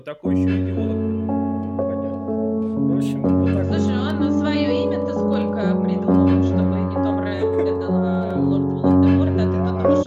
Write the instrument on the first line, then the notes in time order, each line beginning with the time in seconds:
grand piano
0.25 F#2
0.77 A3
1.29 C#4
1.79 C#5
2.28 A3
2.76 C#3
3.24 F#2
3.70 G#3
4.19 D4
4.68 B4
5.16 G#3
5.62 F#3
6.08 F#2
6.53 F#3
6.96 C#4
7.41 A4
7.88 F#3
8.35 C#3
8.84 F#2
9.35 F#3
9.85 D4 C#5